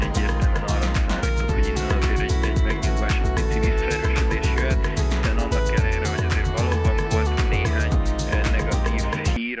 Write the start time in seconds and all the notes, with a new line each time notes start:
Already playing: A#1 G#3 C4 D#4 F4 G4 A#4 D#5 A#5 C6
0.02 cross-stick, high conga, shaker
0.14 A#1 G#3 C4 D#4 F4, open hi-hat, low conga, shaker
0.29 cross-stick, high conga, shaker
0.42 kick, low conga, shaker
0.56 cross-stick, high conga, shaker
0.67 B1 G#3 C4 D#4 F4, open hi-hat, high conga, shaker
0.82 snare, shaker
0.95 kick, clap, shaker
1.08 G#3 C4 D#4 F4, snare, shaker
1.22 A#1 A#4, open hi-hat, high conga, shaker
1.36 high conga, shaker
1.48 B1 A3 C#4 E4 F#4 A4 B4 E5 F#5 C#6, kick, low conga, shaker
1.63 shaker
1.76 F#4, open hi-hat, high conga, shaker
1.88 B1 A3 C#4 E4 F#4, cross-stick, shaker
2.03 kick, clap, shaker
2.16 high conga, shaker
2.28 B1 A3 C#4 E4 F#4, open hi-hat, low conga, shaker
2.43 cross-stick, high conga, shaker
2.56 E4, kick, low conga, shaker
2.70 cross-stick, high conga, shaker
2.82 A1 A3 C#4 E4 F#4, open hi-hat, high conga, shaker
2.96 shaker
3.10 kick, clap, shaker
3.22 B1 A3 C#4 E4 F#4, shaker
3.36 A1 A4, cross-stick, open hi-hat, high conga, shaker
3.51 high conga, shaker
3.62 B1 A3 C#4 E4 F#4 B5, kick, low conga, shaker
3.78 shaker
3.90 open hi-hat, high conga, shaker
4.03 B1 A3 C#4 E4 A4, cross-stick, shaker
4.17 kick, clap, shaker
4.31 cross-stick, high conga, shaker
4.43 B1 A3 C#4 E4 F#4, open hi-hat, low conga, shaker
4.57 cross-stick, high conga, shaker
4.70 kick, low conga, shaker
4.84 cross-stick, high conga, shaker
4.96 B1 A3 C#4 E4 G#4, open hi-hat, high conga, shaker
5.11 snare, shaker
5.24 kick, clap, shaker
5.37 A3 C#4 E4 G#4, shaker
5.51 A1 B4, open hi-hat, high conga, shaker
5.65 high conga, shaker
5.77 E2 A3 B3 D4 F#4 A4 F#5 D6, kick, low conga, shaker
5.92 shaker
6.05 F#4, open hi-hat, high conga, shaker
6.17 E2 A3 B3 D4 F#4, cross-stick, shaker
6.31 F#4, kick, clap, shaker
6.45 high conga, shaker
6.57 E2 A3 B3 D4 A4 G#5, open hi-hat, low conga, shaker
6.72 cross-stick, high conga, shaker
6.85 kick, low conga, shaker
6.98 cross-stick, high conga, shaker
7.10 D2 A3 B3 D4 A4, open hi-hat, high conga, shaker
7.25 F#4, shaker
7.38 kick, clap, shaker
7.51 E2 A3 B3 D4 G#4, shaker
7.65 D2 E4, cross-stick, open hi-hat, high conga, shaker
7.79 D#4, high conga, shaker
7.91 A#1 G#3 C4 D#4 F4 A#4 D#5 A#5 C6, kick, low conga, shaker
8.06 shaker
8.19 open hi-hat, high conga, shaker
8.31 A#1 G#3 C4 D#4 F4, cross-stick, shaker
8.45 kick, clap, shaker
8.59 cross-stick, high conga, shaker
8.71 A#1 G#3 C4 D#4 G4, open hi-hat, low conga, shaker
8.86 cross-stick, high conga, shaker
8.99 low conga, shaker
9.13 cross-stick, high conga, shaker
9.25 A#1 G#3 C4 D#4 F4, open hi-hat, high conga, shaker